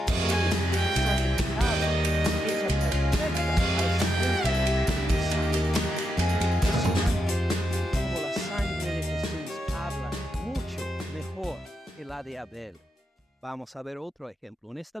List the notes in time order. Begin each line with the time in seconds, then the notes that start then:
0.07 F2 C3 F3 G3 G#3 C4 G4 F5, kick, tambourine, crash
0.28 F3 G#3 C4 G4 G#5, ride, tambourine
0.40 tambourine
0.51 F2 C3 F3 G#3 C4 G4, snare, ride, tambourine
0.72 F3 G#3 C4 G4 G5, ride, tambourine
0.84 tambourine
0.94 C2 G3 C4 E4 G4 E5, ride
1.06 tambourine
1.16 C4 E4 G4, ride, tambourine
1.38 C2 C3 G3 C4 E4 G4, kick, snare, ride, tambourine
1.58 D#2 A#3 D#4 G4 D#5 G5, kick, crash
1.63 A#3
1.71 tambourine
1.81 D#3 A#3 D#4 G4 D#5, tambourine
2.04 A#3 D#4 G4, ride, tambourine
2.15 tambourine
2.24 D#3 A#3 D#4 G4, snare, ride, tambourine
2.37 tambourine
2.47 A#3 D#4 G4, ride, tambourine
2.59 tambourine
2.68 C#2 F3 G#3 C#4 F4 G#4 F5, ride
2.81 tambourine
2.91 C#2 G#3 C#4 F4, ride
3.12 D#2 C#3 F3 G#3 C#4 F4, kick, snare, ride, tambourine
3.34 G#3 C#4 F4 F5, ride, tambourine
3.47 tambourine
3.56 F2 C3 F3 G#3 C4 G4 F5, kick, tambourine, crash
3.77 F3 G#3 C4 G4, ride, tambourine
3.89 tambourine
3.99 F2 C3 F3 G#3 C4 G4 G5, snare, ride, tambourine
4.11 tambourine
4.20 F3 G#3 C4 G4, ride, tambourine
4.34 tambourine
4.42 C2 G3 C4 E4 E5, ride
4.46 G4
4.54 tambourine
4.65 C4 E4 G4, ride, tambourine
4.87 C#2 C3 G3 C4 E4 G4 E5, kick, snare, ride, tambourine
5.09 D#2 A#3 D#4 G4 D#5, kick, ride, tambourine
5.21 tambourine
5.30 D#3 A#3 D#4 G4, ride, tambourine
5.42 tambourine
5.52 A#3 D#4 G4, ride, tambourine
5.64 tambourine
5.74 D#3 A#3 D#4 G4, snare, ride, tambourine
5.86 tambourine
5.96 A#3 D#4 G4, ride, tambourine
6.17 F2 F3 G#3 C4 G#4 F5, ride, tambourine
6.29 tambourine
6.40 F2 F3 G#3 C4 G#4, ride, tambourine
6.52 tambourine
6.62 D#2 F2 C3 F3 G#3 C4 G#4, kick, snare, tambourine
6.74 mid tom
6.83 F2 F3 G#3 C4 G#4, mid tom, tambourine
6.97 snare
7.06 F2 C3 F3 G#3 F4 G4, kick, closed hi-hat
7.26 F3 G#3 F4 G4 C5, closed hi-hat
7.50 G#3 F4 G4, snare, closed hi-hat
7.71 F3 G#3 F4 G4, closed hi-hat
7.93 C2 C3 G3 C4 E4 G4 E5, kick, closed hi-hat
8.16 C4 E4 G4, closed hi-hat
8.36 G3 C4 E4 G4, snare, closed hi-hat
8.41 F5
8.58 D#2 D#4 G4, kick, closed hi-hat
8.62 A#3
8.80 D#3 A#3 D#4 G4, closed hi-hat
8.84 D#5
9.02 D#4 G4, closed hi-hat
9.06 A#3 D#5
9.23 D#3 A#3 D#4, snare, closed hi-hat
9.28 G4
9.46 A#3 D#4 G4 C#5, closed hi-hat
9.68 C#2 C#3 F3 G#3 C#4 G#4, kick, closed hi-hat
9.90 G#3 C#4 G#4, closed hi-hat
10.12 F3 G#3 C#4 G#4, snare, closed hi-hat
10.34 D#2 G#3 C#4 G#4, kick, closed hi-hat
10.55 F2 C3 F3 G#3 C4 G4, kick, closed hi-hat
10.76 F3 G#3 C4 G4 C5, closed hi-hat
10.99 F3 G#3 G4, snare, closed hi-hat
11.20 F3 G#3 C4 G4, closed hi-hat
11.43 C2 C3 G3 C4 E4 G4 E5, kick, closed hi-hat
11.64 C4 E4 G4 G5, closed hi-hat
11.87 C4, snare, closed hi-hat
12.08 D#2 A#3 D#4 G4, kick, closed hi-hat
12.28 D#3 A#3 D#4 G4 D#5, closed hi-hat
12.50 A#3 D#4 G4, closed hi-hat
12.72 D#3 A#3 D#4 G4, cross-stick, closed hi-hat
12.77 D#5
12.95 A#3 D#4 G4 F5, closed hi-hat
13.16 C#2 C#3 F3 G#3 C#4 F4, kick, closed hi-hat
13.39 G#3 C#4 F4, closed hi-hat
13.61 F3 G#3 C#4 F4, cross-stick, closed hi-hat
13.83 C#2 G#3 C#4 F4, kick, closed hi-hat